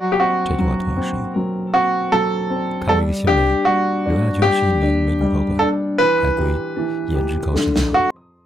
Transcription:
Already playing: grand piano F#3 F#4
0.12 grand piano G4
0.20 grand piano C4 F#4
0.59 grand piano F#3
0.97 grand piano C4
1.36 grand piano F#3
1.74 grand piano C4 F#4
2.12 grand piano F#3 A4
2.50 grand piano C4
2.88 grand piano G3 A4
3.27 grand piano D4 G4
3.65 grand piano G3 F#4
4.06 grand piano D4
4.42 grand piano G3 G4
4.82 grand piano D4
5.21 grand piano G3
5.59 grand piano D4 A4
5.98 grand piano E3 B4
6.38 grand piano G4
6.77 grand piano E3
7.15 grand piano G4
7.54 grand piano D3, snare
7.76 snare
7.93 grand piano A3 F#4

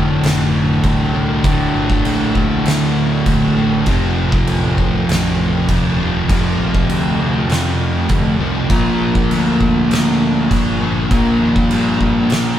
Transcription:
Already playing: picked electric bass F1, distorted electric guitar D2 A2 D3
0.21 picked electric bass F1, crash
0.26 snare
0.83 picked electric bass C2, kick, crash
1.13 distorted electric guitar D2 A2 D3
1.44 picked electric bass D1, distorted electric guitar D2 A2 D3, kick, crash
1.73 picked electric bass G1
1.90 kick
2.05 picked electric bass A#1, crash
2.35 distorted electric guitar D2 A2 D3, kick
2.65 picked electric bass D2, snare, crash
3.26 picked electric bass A#1, kick, crash
3.55 picked electric bass A1, distorted electric guitar D2 A2 D3
3.86 picked electric bass F1, distorted electric guitar F2 C3 F3, kick, crash
4.32 kick
4.47 picked electric bass A1, crash
4.78 distorted electric guitar F2 C3 F3, kick
5.08 picked electric bass A1, snare, crash
5.68 picked electric bass D#1, kick, crash
5.99 distorted electric guitar F2 C3 F3
6.28 picked electric bass F1, distorted electric guitar F2 C3 F3, kick, crash
6.58 picked electric bass A#1
6.75 kick
6.88 picked electric bass D2, crash
7.19 distorted electric guitar F2 C3 F3
7.48 picked electric bass F2, crash
7.52 snare
8.09 picked electric bass D2, kick, crash
8.39 picked electric bass C2, distorted electric guitar C3 F3
8.44 distorted electric guitar F2
8.69 picked electric bass A#1, distorted electric guitar A#2 F3 A#3, kick, crash
8.74 distorted electric guitar A#3
9.15 kick
9.29 picked electric bass D2, crash
9.58 distorted electric guitar A#2 F3 A#3, kick
9.90 picked electric bass D2, snare, crash
10.51 picked electric bass G1, kick, crash
10.81 distorted electric guitar A#2 F3 A#3
11.09 picked electric bass A#1, distorted electric guitar A#2 F3 A#3, kick, crash
11.14 distorted electric guitar A#3
11.40 picked electric bass D#2
11.56 kick
11.70 picked electric bass G2, crash
12.00 distorted electric guitar A#2 F3 A#3, kick
12.30 picked electric bass A#2, snare, crash

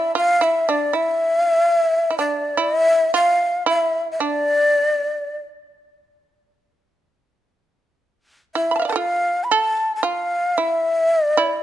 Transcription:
Already playing: shamisen E4, shakuhachi E5
0.15 shamisen F4, shakuhachi F5
0.41 shamisen E4, shakuhachi E5
0.69 shamisen D4, shakuhachi D5
0.93 shamisen E4, shakuhachi E5
2.10 shamisen E4
2.18 shamisen D4, shakuhachi D5
2.57 shamisen E4, shakuhachi E5
3.14 shamisen F4, shakuhachi F5
3.66 shamisen E4, shakuhachi E5
4.12 shakuhachi E5
4.20 shamisen D4, shakuhachi D5
8.55 shamisen E4, shakuhachi E5
8.71 shamisen B5
8.76 shamisen F5 A5
8.82 shamisen D5 E5
8.88 shamisen B4, shakuhachi A5
8.92 shamisen F4 A4
8.97 shakuhachi F5
9.44 shakuhachi B5
9.51 shamisen A4, shakuhachi A5
9.96 shakuhachi A5
10.03 shamisen F4, shakuhachi F5
10.58 shamisen E4, shakuhachi E5
11.16 shakuhachi D#5
11.29 shakuhachi D5
11.37 shamisen E4

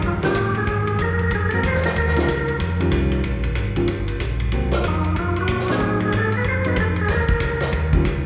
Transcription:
0.02 tonewheel organ G2, kick, ride
0.06 tonewheel organ F4
0.23 tonewheel organ G2 G4, hollow-body jazz guitar D#3 G3 C#4 F4, snare, ride
0.35 tonewheel organ A2, kick, hi-hat pedal, ride
0.54 tonewheel organ G#4, ride
0.67 tonewheel organ G#2, kick, ride
0.87 ride
0.99 tonewheel organ F2 A#4, kick, hi-hat pedal, ride
1.19 ride
1.23 tonewheel organ A#4
1.31 tonewheel organ F#2, kick, ride
1.35 tonewheel organ G#4
1.49 hollow-body jazz guitar G#3 C4, tonewheel organ A4, ride
1.53 hollow-body jazz guitar F#4 A#4, tonewheel organ A#4
1.63 tonewheel organ E2 C5, kick, hi-hat pedal, ride
1.75 snare
1.83 tonewheel organ A#4, snare, ride
1.96 tonewheel organ D#2 A#4, kick, ride
2.07 snare
2.16 hollow-body jazz guitar D#3 G3 C#4 F4, snare, ride
2.28 tonewheel organ C#2, kick, hi-hat pedal, ride
2.48 ride
2.60 tonewheel organ F2, kick, ride
2.80 hollow-body jazz guitar D#3 G3 C#4 F4, ride
2.91 tonewheel organ C2, kick, hi-hat pedal, ride
3.11 ride
3.23 tonewheel organ A#1, kick, ride
3.43 ride
3.55 tonewheel organ G#1, kick, hi-hat pedal, ride
3.76 hollow-body jazz guitar D#3 G3 C#4 F4, ride
3.88 tonewheel organ G1, kick, ride
4.08 ride
4.20 tonewheel organ A#1, kick, hi-hat pedal, ride
4.40 ride
4.52 tonewheel organ C2, hollow-body jazz guitar F#3 A#3 C4, kick, ride
4.71 tonewheel organ F4, snare, ride
4.84 tonewheel organ F2, kick, hi-hat pedal, ride
4.88 tonewheel organ D#4
5.04 ride
5.16 tonewheel organ F#2 F4, kick, ride
5.36 ride
5.41 tonewheel organ F#4
5.48 tonewheel organ A#2, kick, hi-hat pedal, ride
5.59 snare
5.68 hollow-body jazz guitar F#3 C4 D#4, snare, ride
5.72 tonewheel organ G#4
5.80 tonewheel organ A2, kick, ride
6.00 ride
6.05 tonewheel organ G#4
6.12 tonewheel organ G#2, kick, hi-hat pedal, ride
6.17 tonewheel organ A4
6.32 ride
6.37 tonewheel organ B4
6.44 tonewheel organ F#2, kick, ride
6.48 tonewheel organ C5
6.64 hollow-body jazz guitar F#3 C4 D#4, tonewheel organ B4, ride
6.76 tonewheel organ F2, kick, hi-hat pedal, ride
6.80 tonewheel organ A4
6.96 ride
7.01 tonewheel organ G#4
7.08 tonewheel organ D#2 A#4, kick, snare, ride
7.28 tonewheel organ D#2, kick, ride
7.40 tonewheel organ C#2, kick, hi-hat pedal, ride
7.60 snare, ride
7.72 tonewheel organ D#2, kick, ride
7.93 hollow-body jazz guitar D#3 G3 C#4 F4, kick, ride
8.05 tonewheel organ C#2, kick, hi-hat pedal, ride

